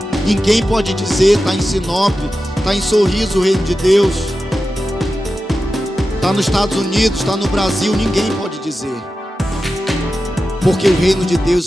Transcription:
Already playing: analog polysynth G3 B3 D4 G4, string machine G3 B4 E5 B5, soft synth lead F#4
0.01 closed hi-hat
0.13 analog synth bass G1, kick, snare, closed hi-hat
0.25 soft synth lead G4, snare, closed hi-hat
0.37 analog synth bass G2, kick, closed hi-hat
0.50 closed hi-hat
0.62 analog synth bass G1, soft synth lead G4, kick, closed hi-hat
0.74 closed hi-hat
0.86 analog synth bass G2, analog polysynth G3 B3 D4 B4, soft synth lead F#4, closed hi-hat
0.98 closed hi-hat
1.10 analog synth bass G1, kick, snare, closed hi-hat
1.23 closed hi-hat
1.35 analog synth bass G2, soft synth lead E4, snare, closed hi-hat
1.47 snare, closed hi-hat
1.59 analog synth bass D2, analog polysynth A3 B3 D4 F#4, soft synth lead F#4, string machine A4 D5 F#5 B5, kick, snare, closed hi-hat, cabasa
1.72 closed hi-hat, cabasa
1.84 analog synth bass D1, soft synth lead A4, open hi-hat, cabasa
1.96 closed hi-hat, cabasa
2.08 analog synth bass D2, kick, snare, closed hi-hat, cabasa
2.20 soft synth lead B4, closed hi-hat, cabasa
2.32 analog synth bass D1, open hi-hat, cabasa
2.45 closed hi-hat, cabasa
2.57 analog synth bass D2, soft synth lead B4, kick, snare, closed hi-hat, cabasa
2.69 closed hi-hat, cabasa
2.81 analog synth bass D1, analog polysynth A3 B3 D4 F#4, soft synth lead F#4, open hi-hat, cabasa
2.94 closed hi-hat, cabasa
3.06 analog synth bass D2, kick, snare, closed hi-hat, cabasa
3.18 closed hi-hat, cabasa
3.30 analog synth bass D1, soft synth lead G4, open hi-hat, cabasa
3.42 closed hi-hat, cabasa
3.54 analog synth bass E2, analog polysynth B3 D4 E4 G4, string machine G4 E5, soft synth lead G4, kick, snare, closed hi-hat, cabasa
3.67 closed hi-hat, cabasa
3.79 analog synth bass E1, soft synth lead B4, open hi-hat, cabasa
3.91 closed hi-hat, cabasa
4.03 analog synth bass E2, kick, snare, closed hi-hat, cabasa
4.16 soft synth lead B4, closed hi-hat, cabasa
4.28 analog synth bass E1, open hi-hat, cabasa
4.40 closed hi-hat, cabasa
4.52 analog synth bass E2, soft synth lead C5, kick, snare, closed hi-hat, cabasa
4.64 closed hi-hat, cabasa
4.76 analog synth bass E1, analog polysynth B3 D4 E4 G4, soft synth lead G4, open hi-hat, cabasa
4.89 closed hi-hat, cabasa
5.01 analog synth bass E2, kick, snare, closed hi-hat, cabasa
5.13 closed hi-hat, cabasa
5.25 analog synth bass E1, soft synth lead A4, open hi-hat, cabasa
5.37 closed hi-hat, cabasa
5.49 analog synth bass C2, analog polysynth A3 C4 E4 G4, soft synth lead E4, string machine G4 C5 A5, kick, snare, closed hi-hat, cabasa
5.62 closed hi-hat, cabasa
5.74 analog synth bass C3, soft synth lead G4, snare, open hi-hat, cabasa
5.86 closed hi-hat, cabasa
5.98 analog synth bass C2, kick, snare, closed hi-hat, cabasa
6.10 soft synth lead A4, closed hi-hat, cabasa
6.23 analog synth bass C3, snare, open hi-hat, cabasa
6.35 closed hi-hat, cabasa
6.47 analog synth bass C2, soft synth lead A4, kick, snare, closed hi-hat, cabasa
6.59 closed hi-hat, cabasa
6.71 analog synth bass C3, analog polysynth A3 C4 E4 G4, soft synth lead E4, snare, open hi-hat, cabasa
6.84 closed hi-hat, cabasa
6.96 analog synth bass C2, kick, snare, closed hi-hat, cabasa
7.08 closed hi-hat, cabasa
7.20 analog synth bass C3, soft synth lead F#4, snare, open hi-hat, cabasa
7.33 closed hi-hat, cabasa
7.45 analog synth bass G1, analog polysynth A3 B3 D4 G4, soft synth lead D4, string machine G4 B4 D5, kick, snare, closed hi-hat, cabasa
7.57 snare, closed hi-hat, cabasa
7.69 analog synth bass G2, soft synth lead F#4, snare, open hi-hat, cabasa
7.81 snare, closed hi-hat, cabasa
7.93 analog synth bass G1, kick, snare, closed hi-hat, cabasa
8.06 soft synth lead G4, snare, closed hi-hat, cabasa
8.18 analog synth bass G2, snare, open hi-hat, cabasa
8.30 snare, closed hi-hat, cabasa
8.79 analog polysynth A3 B3 D4 G4
9.15 analog polysynth A3 B3 D4 G4
9.39 analog synth bass E2, analog polysynth G3 B3 E4 G4, soft synth lead E4, string machine G4 B4 E5 B5, kick, closed hi-hat, crash, cabasa
9.52 snare, closed hi-hat
9.64 analog synth bass E1, soft synth lead G4, clap, open hi-hat, cabasa
9.76 closed hi-hat, cabasa
9.89 analog synth bass E2, kick, snare, clap, closed hi-hat, cabasa
10.01 soft synth lead A4, closed hi-hat
10.13 analog synth bass E1, open hi-hat, cabasa
10.25 closed hi-hat, cabasa
10.37 analog synth bass E2, soft synth lead A4, kick, closed hi-hat, cabasa
10.50 closed hi-hat
10.62 analog synth bass E1, analog polysynth G3 B3 E4 G4, soft synth lead E4, open hi-hat, high conga, cabasa
10.74 closed hi-hat, cabasa
10.86 analog synth bass E2, kick, snare, clap, closed hi-hat, cabasa
10.98 closed hi-hat, high conga
11.10 analog synth bass E1, soft synth lead F#4, open hi-hat, cabasa
11.23 closed hi-hat, high conga, cabasa
11.35 analog synth bass G1, analog polysynth A3 B3 D4 G4, soft synth lead D4, string machine D5 A5, kick, closed hi-hat, cabasa
11.47 closed hi-hat

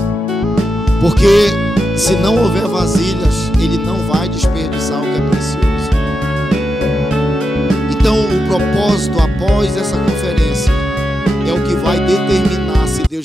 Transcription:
Already playing: fingered electric bass A1, grand piano A2 A3 E4 C#5 G#5, string machine E3 A3 C#4
0.28 alto saxophone F#4, closed hi-hat
0.42 fingered electric bass A1, alto saxophone G#4
0.57 fingered electric bass A1, alto saxophone A4, snare, closed hi-hat
0.87 fingered electric bass A1, kick, closed hi-hat
1.17 fingered electric bass A1, alto saxophone C#5, kick, closed hi-hat
1.47 fingered electric bass A1, closed hi-hat
1.76 fingered electric bass A1, alto saxophone B4, snare, closed hi-hat
2.05 fingered electric bass G#1, grand piano A2 A3 E4 C#5 G#5, closed hi-hat
2.35 fingered electric bass A1, alto saxophone A4, closed hi-hat
2.65 alto saxophone G#4, closed hi-hat
2.80 fingered electric bass A1
2.95 fingered electric bass A1, alto saxophone A4, snare, closed hi-hat
3.25 fingered electric bass G#1, kick, closed hi-hat
3.54 fingered electric bass A1, alto saxophone A4, kick, closed hi-hat
3.84 fingered electric bass A1, closed hi-hat
3.99 closed hi-hat
4.13 fingered electric bass A1, snare, closed hi-hat
4.42 fingered electric bass D2, string machine D3 F#4, grand piano D3 A3 C#4 F#4 C#5, kick, closed hi-hat
4.73 clean electric guitar A3, closed hi-hat
5.03 clean electric guitar A3, alto saxophone F#4, closed hi-hat
5.18 fingered electric bass D2, alto saxophone G#4
5.32 fingered electric bass D2, clean electric guitar C#4, alto saxophone A4, snare, closed hi-hat
5.62 fingered electric bass D2, clean electric guitar F#4, kick, closed hi-hat
5.92 fingered electric bass D2, clean electric guitar A3, alto saxophone C#5, kick, closed hi-hat
6.07 closed hi-hat
6.22 fingered electric bass D2, clean electric guitar C#4, closed hi-hat
6.36 closed hi-hat
6.51 fingered electric bass D2, clean electric guitar F#4, alto saxophone B4, snare, closed hi-hat
6.80 fingered electric bass C#2, grand piano D3 A3 C#4 F#4 C#5, clean electric guitar C#4, string machine C#4, closed hi-hat
7.11 fingered electric bass D2, clean electric guitar A3, alto saxophone A4, closed hi-hat
7.40 clean electric guitar A3, alto saxophone B4, closed hi-hat
7.55 fingered electric bass D2
7.70 fingered electric bass D2, clean electric guitar C#4, alto saxophone A4, snare, closed hi-hat
8.00 fingered electric bass C#2, clean electric guitar F#4, kick, closed hi-hat
8.30 fingered electric bass D2, clean electric guitar A3, alto saxophone F#4, closed hi-hat
8.59 fingered electric bass D2, grand piano D3 A3 F#4 C#5, clean electric guitar C#4, closed hi-hat
8.74 closed hi-hat
8.89 fingered electric bass D2, clean electric guitar F#4, snare, closed hi-hat
9.19 fingered electric bass C2, clean electric guitar C#4, kick, closed hi-hat
9.47 fingered electric bass C#2, string machine C#3 G#3, grand piano C#3 G#3 C#4 F#4 C#5, clean electric guitar G#3, kick, closed hi-hat
9.78 clean electric guitar G#3, alto saxophone G#4, closed hi-hat
9.93 fingered electric bass C#2, alto saxophone A4
10.07 fingered electric bass C#2, clean electric guitar C#4, alto saxophone B4, snare, closed hi-hat
10.37 fingered electric bass B1, clean electric guitar F#4, kick, closed hi-hat
10.67 fingered electric bass C#2, clean electric guitar G#3, alto saxophone C#5, kick, closed hi-hat
10.97 fingered electric bass C#2, clean electric guitar C#4, closed hi-hat
11.26 fingered electric bass C#2, clean electric guitar E4, alto saxophone G#4, snare, closed hi-hat
11.41 clean electric guitar F#4
11.56 fingered electric bass C2, clean electric guitar C#4, closed hi-hat
11.85 fingered electric bass C#2, grand piano C#3 G#3 C#4 F#4 C#5, clean electric guitar G#3, alto saxophone F#4, closed hi-hat
12.16 clean electric guitar G#3, closed hi-hat
12.31 fingered electric bass C#2
12.45 fingered electric bass C#2, clean electric guitar C#4, snare, closed hi-hat
12.75 fingered electric bass B1, clean electric guitar F#4, kick, closed hi-hat

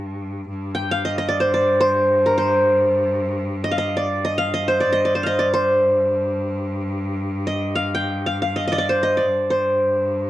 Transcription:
Already playing: cello G2
0.49 cello G2
0.75 qanun G5
0.91 qanun F5
1.05 qanun D#5
1.18 qanun D#5
1.29 qanun D5
1.40 qanun C5
1.54 qanun D5
1.80 qanun C5
2.26 qanun A#4
2.38 qanun C5
3.64 qanun D#5
3.71 qanun F5
3.78 qanun D#5
3.97 qanun D5
4.25 qanun D#5
4.38 qanun F5
4.54 qanun D#5
4.68 qanun C5
4.80 qanun D5
4.88 cello G2
4.93 qanun D#5
5.05 qanun D5
5.15 qanun C5
5.23 qanun D#5 F5
5.39 qanun D5
5.54 qanun C5
7.47 qanun D#5
7.75 qanun F5
7.95 qanun G5
8.26 qanun F5
8.42 qanun F5
8.56 qanun D#5
8.68 qanun D#5
8.72 qanun D5 D#5
8.78 qanun D5
8.89 qanun C5
9.03 qanun D#5
9.17 qanun D5
9.26 cello G2
9.50 qanun C5

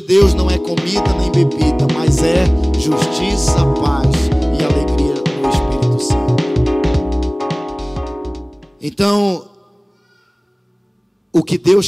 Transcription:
0.21 analog synth bass C#2, tine electric piano B3 D#4 E4 G#4, kick, closed hi-hat
0.39 closed hi-hat
0.50 closed hi-hat
0.67 closed hi-hat
0.77 snare, closed hi-hat
0.95 analog synth bass G#1, tine electric piano B3 D#4 E4 G#4, closed hi-hat
1.05 analog synth bass G#1, kick, snare, closed hi-hat
1.23 closed hi-hat
1.34 analog synth bass C#3, closed hi-hat
1.51 closed hi-hat
1.61 analog synth bass C#3, tine electric piano B3 D#4 E4 F#4, kick, closed hi-hat
1.79 analog synth bass C#3, closed hi-hat
1.89 snare, closed hi-hat
2.07 analog synth bass C#3, kick, closed hi-hat
2.17 tine electric piano B3 D#4 E4 G#4, closed hi-hat
2.35 analog synth bass C2, snare, closed hi-hat
2.46 analog synth bass C#2, kick, closed hi-hat
2.64 closed hi-hat
2.74 closed hi-hat
2.91 tine electric piano B3 D#4 E4 G#4, closed hi-hat
3.02 snare, closed hi-hat
3.20 analog synth bass G#1, closed hi-hat
3.30 analog synth bass G#1, closed hi-hat
3.47 tine electric piano B3 D#4 E4 G#4, kick, closed hi-hat
3.58 analog synth bass C#3, kick, closed hi-hat
3.76 closed hi-hat
3.86 analog synth bass C#3, kick, closed hi-hat
4.04 analog synth bass C#3, kick, closed hi-hat
4.14 analog synth bass C#2, snare, closed hi-hat
4.32 tine electric piano C#5 F#5, kick, closed hi-hat
4.42 analog synth bass A#1, tine electric piano B4 E5, closed hi-hat
4.60 tine electric piano F#4 B4, snare, closed hi-hat
4.70 analog synth bass B1, tine electric piano C#4 D#4 F#4 G#4, kick, closed hi-hat
4.88 closed hi-hat
4.98 closed hi-hat
5.16 closed hi-hat
5.26 snare, closed hi-hat
5.44 analog synth bass F#1, tine electric piano C#4 D#4 F#4 G#4, closed hi-hat
5.54 analog synth bass F#1, kick, snare, closed hi-hat
5.72 closed hi-hat
5.82 analog synth bass B2, closed hi-hat
6.00 closed hi-hat
6.10 analog synth bass B2, tine electric piano C#4 D#4 F#4 G#4, kick, closed hi-hat
6.28 analog synth bass B2, closed hi-hat
6.38 snare, closed hi-hat
6.56 analog synth bass B2, kick, closed hi-hat
6.66 tine electric piano C#4 D#4 F#4 G#4, closed hi-hat
6.84 analog synth bass A#1, snare, closed hi-hat
6.94 analog synth bass B1, kick, closed hi-hat
7.12 closed hi-hat
7.23 closed hi-hat
7.40 tine electric piano C#4 D#4 F#4 G#4, closed hi-hat
7.50 snare, closed hi-hat
7.69 analog synth bass F#1, closed hi-hat
7.79 analog synth bass F#1, open hi-hat
7.96 tine electric piano C#4 D4 F#4 G#4, kick, closed hi-hat
8.03 tine electric piano D#4, closed hi-hat
8.24 analog synth bass B1, closed hi-hat
8.35 analog synth bass B1, closed hi-hat
8.53 analog synth bass G#1, closed hi-hat
8.62 analog synth bass F#1, tine electric piano C#4 D#4 F#4 G#4, snare, closed hi-hat
8.81 closed hi-hat
8.91 analog synth bass A1, open hi-hat
9.09 analog synth bass A#1, snare, closed hi-hat

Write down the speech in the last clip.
Deus não é comida nem bebida, mas é justiça, paz e alegria no Espírito Santo. Então, o que Deus